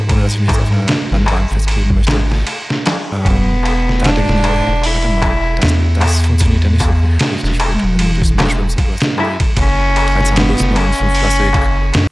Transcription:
Already playing: G#2
0.09 kick, ride, darbuka tek
0.31 darbuka tek
0.48 kick, ride, darbuka tek
0.70 darbuka tek
0.88 snare, ride, darbuka tek
1.11 G#1, snare, darbuka tek
1.26 ride, darbuka tek
1.51 G#1, darbuka tek
1.67 ride, darbuka tek
1.90 kick, darbuka tek
2.07 snare, ride, darbuka tek
2.30 snare, darbuka tek
2.47 ride, darbuka tek
2.69 snare, darbuka tek
2.86 snare, ride, darbuka tek
3.09 darbuka tek
3.22 E1 C#4, kick, ride, darbuka tek
3.28 B3
3.47 darbuka tek
3.63 ride, darbuka tek
3.86 snare, darbuka tek
4.03 snare, ride, darbuka tek
4.07 D4
4.25 E1, snare, darbuka tek
4.44 ride, darbuka tek
4.66 E1, darbuka tek
4.82 open hi-hat, darbuka tek
4.86 E4
5.04 darbuka tek
5.22 kick, ride, darbuka tek
5.44 darbuka tek
5.62 E2, snare, ride, darbuka tek
5.84 darbuka tek
6.01 ride, darbuka tek
6.23 ride, darbuka tek
6.40 kick, ride, darbuka tek
6.64 darbuka tek
6.80 kick, ride, darbuka tek
7.03 darbuka tek
7.19 snare, ride, darbuka tek
7.43 E1, snare, darbuka tek
7.60 ride, darbuka tek
7.83 E1, darbuka tek
7.99 ride, darbuka tek
8.22 kick, darbuka tek
8.38 snare, ride, darbuka tek
8.63 darbuka tek
8.78 kick, ride, darbuka tek
9.00 snare, ride, darbuka tek
9.18 E4, darbuka tek
9.40 kick, ride, darbuka tek
9.57 F#1 C#4, kick, ride, darbuka tek
9.80 darbuka tek
9.96 ride, darbuka tek
10.20 snare, darbuka tek
10.36 B3, snare, ride, darbuka tek
10.60 F#1, snare, darbuka tek
10.75 C#4, ride, darbuka tek
10.98 F#1, darbuka tek
11.15 open hi-hat, darbuka tek
11.36 darbuka tek
11.53 kick, ride, darbuka tek
11.76 darbuka tek
11.92 F#2, snare, ride, darbuka tek

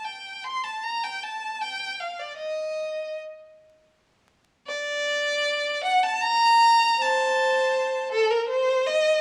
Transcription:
0.04 G5
0.44 C6
0.64 A5
0.83 A#5
1.04 G5
1.23 A5
1.61 G5
2.00 F5
2.20 D5
2.37 D#5
4.67 D5
5.84 F#5
6.03 A5
6.21 A#5
7.00 C5 A5
8.12 A4
8.31 A#4
8.49 C5
8.87 D#5

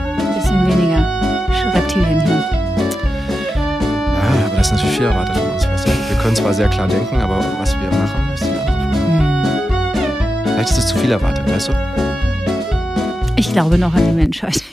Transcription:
Already playing: E2 C#5
0.06 D4
0.17 G#3 C#4 E4 E5, snare
0.31 snare
0.44 C#2 F#4 F#5, kick
0.69 G#3 C#4 E4 E5, snare
0.96 G#1 F#4 F#5, kick
1.21 G#3 C#4 E4, snare
1.48 F#2 F#4 F#5, kick
1.73 C#2 A3 C#4 D4 F#4 D5, snare
1.99 A2 E4, kick, snare
2.04 E5
2.25 A3 C#4 F#4 F#5, snare
2.38 snare
2.48 F#4
2.52 F#2 E4 E5, kick
2.65 snare
2.77 A3 C#4 F#4 D5, snare
3.03 C#2 C#4 C#5, kick
3.29 A3 C#4 F#4 C#5, snare
3.49 E5
3.55 D2 D4 D5, kick
3.80 A1 A3 D4 F#4 D5, snare
4.07 F#2, kick
4.19 snare
4.32 A3 D4 E4 F#4 E5, snare
4.45 snare
4.58 D2 F#4 F#5, kick
4.83 A3 D4 F#4, snare
4.97 G#4 G#5
5.09 G#2 F#4 F#5, kick
5.34 F#2 A3 D4 A4 E5, snare
5.61 F#2 C#4 C#5, kick
5.85 C#2 A3 C#4 F#4 C#5, snare
6.13 A2, kick
6.25 D4
6.30 E4
6.36 A3 C#4 D4 F#4 E5, snare
6.50 snare
6.62 F#2 F#4 F#5, kick
6.87 A3 C#4 E4 F#4 E5, snare
7.14 D2 F#4 F#5, kick
7.22 E4
7.27 F#4
7.38 A3 C#4 F#4, snare
7.51 D4
7.66 C#2 C#4 C#5, kick
7.90 G#1 G#3 C#4 E4 C#5, snare
8.17 E2, kick
8.41 G#3 C#4 E4 E5, snare
8.54 snare
8.67 C#2 F#4 F#5, kick
8.92 G#3 C#4 E4 E5, snare
9.18 E2 F#4 F#5, kick
9.43 G#3 C#4 E4, snare
9.57 G#4
9.69 F#2 F#4 F#5, kick
9.94 C#2 A3 C#4 D4 F#4 D5, snare
10.20 A2 E4 E5, kick
10.45 A3 C#4 F#4 F#5, snare
10.58 snare
10.64 F#4
10.71 F#2 E4 E5, kick
10.95 A3 C#4 F#4 D5, snare
11.21 C#2 C#4 C#5, kick
11.46 A3 C#4 F#4 C#5, snare
11.70 F#2 C#4 C#5, kick
11.95 C#2 A3 C#4 F#4 C#5, snare
12.22 F#2, kick
12.46 A3 C#4 F#4 E5, snare
12.59 snare
12.66 G#4
12.71 E2 F#4 F#5, kick
12.96 G#3 B3 E4, snare
13.22 A#1, kick, snare
13.45 G#3 B3 E4, snare
13.59 snare
13.71 A1, kick, crash
13.96 A1 A3 C#4 E4, snare
14.21 E2, kick

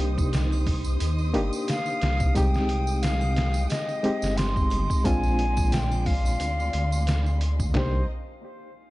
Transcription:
Already playing: C2 A#3 C4 D4 D#4 G4 C5 C6 D#6
0.18 kick, tambourine
0.33 snare, open hi-hat, tambourine
0.52 tambourine, triangle
0.67 kick, open hi-hat
0.84 tambourine
1.00 D#2, open hi-hat, tambourine
1.18 tambourine
1.33 G1 A#3 D4 D#4 G4, open hi-hat
1.53 tambourine
1.68 F5, snare, open hi-hat, tambourine
1.86 tambourine
2.02 C2, snare, open hi-hat
2.20 kick, tambourine
2.35 C2 G#3 C4 D#4 G4 G5, kick, open hi-hat, tambourine
2.54 snare, tambourine
2.69 open hi-hat
2.87 tambourine
3.02 F5, snare, open hi-hat, tambourine
3.21 tambourine, triangle
3.36 snare, open hi-hat
3.54 tambourine
3.70 D#5, snare, open hi-hat, tambourine
3.89 tambourine
4.03 G#3 C4 D#4 G4, open hi-hat
4.22 G1, snare, tambourine
4.37 C6, snare, open hi-hat, tambourine
4.56 kick, tambourine
4.70 G1, open hi-hat, triangle
4.90 kick, tambourine
5.04 A#1 G#3 C4 D4 F4 D5 G#5 C6, kick, open hi-hat, tambourine
5.23 tambourine
5.39 open hi-hat
5.57 kick, tambourine
5.72 G5, snare, open hi-hat, tambourine
5.92 tambourine, triangle
6.06 F5, kick, open hi-hat
6.25 tambourine, triangle
6.40 D2, open hi-hat, tambourine
6.60 tambourine
6.73 D2, open hi-hat
6.92 tambourine
7.07 snare, open hi-hat, tambourine
7.26 tambourine
7.41 open hi-hat
7.60 kick, tambourine
7.74 C2 A#3 C4 D4 D#4 G4 A#4 C5 D#5, snare, clap, floor tom

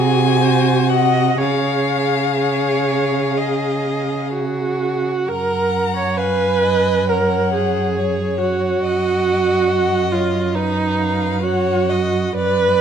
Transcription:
Already playing: C3 F#4 G#4 G#5
0.41 C5
0.89 D#5 F#5
1.38 C#3 G#4 C#5 F5
2.38 C#5
3.37 D#5
4.33 F#4
5.28 F#2 A#4 F#5 A#5
5.97 C#5
6.17 B4 F5 G#5
6.63 D#5
7.08 A#4 C#5 F#5
7.53 G#4
7.96 C#5
8.40 F#4
8.84 F#2 D#5
9.70 D#5 F#5
10.12 F4 C#5
10.55 D#4 B4 D#5
10.98 F5
11.43 F#4 C#5 F#5
11.89 D#5
12.35 F#2 B4 D5

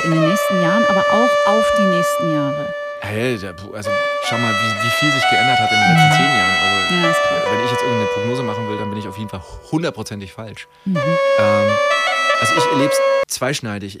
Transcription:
Already playing: E5
0.12 D5
3.85 D5
4.25 F#5
4.32 E5
4.78 E5
5.22 F#5
5.68 F#5
5.81 F#5 G5
5.95 E5 F#5
6.11 E5
7.03 D5
7.46 B4
10.95 D5
11.02 C#5
11.68 D5
11.91 E5
12.07 F#5
12.12 E5
12.30 D5
12.34 E5
12.57 B4
12.80 C#5

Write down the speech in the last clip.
in den nächsten Jahren, aber auch auf die nächsten Jahre? Hey, also schau mal, wie, wie viel sich geändert hat in den letzten zehn Jahren. Also Ja, ist krass. wenn ich jetzt irgendeine Prognose machen will, dann bin ich auf jeden Fall hundertprozentig falsch. Ähm, also ich erlebe es zweischneidig.